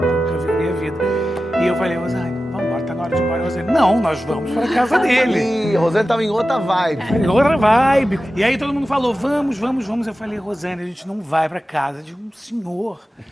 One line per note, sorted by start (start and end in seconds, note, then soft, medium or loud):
0.00 3.06 E2 soft
0.00 0.49 B4 medium
0.48 1.34 E4 soft
0.48 1.01 A4 medium
1.00 1.86 G3 soft
1.00 1.54 B4 medium
1.53 2.37 B3 soft
1.53 2.57 E5 medium
2.07 2.90 B2 soft
2.59 3.13 E4 soft
2.59 3.13 D5 medium
3.12 7.07 E2 soft
3.12 3.69 C5 medium
3.68 4.68 E4 soft
3.68 4.94 E5 medium
4.30 5.35 A3 soft
4.92 6.09 C4 soft
4.92 6.39 F#5 medium
5.64 6.85 E3 soft
6.38 7.09 E4 soft
6.38 7.07 E5 soft
7.09 10.78 E1 soft
7.09 10.78 B1 soft
7.09 10.78 E3 soft
7.09 10.78 G3 soft
7.09 10.78 B3 soft
7.09 10.78 E4 soft
7.09 10.78 E5 soft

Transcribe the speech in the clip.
eu nunca vi na minha vida. E eu falei, Rosane, vamos embora, tá na hora de ir embora. Rosane, não, nós vamos para casa dele. E Rosane tava em outra vibe. Falei, Outra vibe. E aí todo mundo falou, vamos, vamos, vamos. Eu falei, Rosane, a gente não vai para casa de um senhor